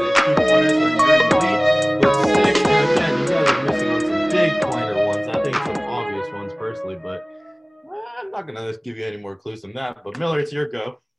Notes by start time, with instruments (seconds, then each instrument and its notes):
Already playing: ambient pad C#3 E3 D#4, violin section C#5, synth bell D#6
0.17 clap, closed hi-hat
0.37 808-style bass B1, violin section D#5, kick
0.48 closed hi-hat
0.69 closed hi-hat
0.79 violin section E5
0.99 violin section D#5, synth bell C#6, closed hi-hat
1.20 cross-stick
1.31 808-style bass G#2, violin section C#5, kick, closed hi-hat
1.41 violin section E5, closed hi-hat
1.61 violin section D#5
1.82 closed hi-hat
2.03 808-style bass C#3, violin section C#5, kick
2.14 closed hi-hat
2.23 808-style bass C#2, violin section G#4, kick
2.34 808-style bass C#2, kick, closed hi-hat
2.44 808-style bass B1, kick, open hi-hat
2.55 snare
2.65 808-style bass C#2, ambient pad C#3 E3 D#4, violin section G#4, kick, closed hi-hat, downlifter
2.85 violin section B4
2.96 808-style bass C#2, kick, closed hi-hat
3.27 violin section C#5, closed hi-hat
3.48 clap, closed hi-hat
3.68 808-style bass C#2, violin section D#5, kick
3.79 closed hi-hat
4.00 closed hi-hat
4.10 violin section E5
4.30 violin section D#5, closed hi-hat
4.62 808-style bass G#2, violin section C#5, kick, closed hi-hat
4.72 violin section E5, closed hi-hat
4.93 violin section D#5
5.13 closed hi-hat
5.34 808-style bass C#2, violin section C#5, kick
5.45 closed hi-hat
5.54 808-style bass C#3, violin section G#4, clap
5.65 808-style bass C#2, kick, closed hi-hat
5.75 808-style bass C#2, kick, closed hi-hat
5.96 violin section G#4
6.16 violin section B4
6.58 violin section C#5
6.99 violin section D#5
7.41 violin section E5
7.61 violin section D#5
7.93 violin section C#5
8.03 violin section E5
8.23 violin section D#5
8.65 violin section C#5
8.86 violin section G#4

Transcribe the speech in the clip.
a two pointer. So you're in the lead with six. And again, you guys are missing on some big pointer ones. I think some obvious ones personally, but well, I'm not gonna give you any more clues than that. But Miller, it's your go.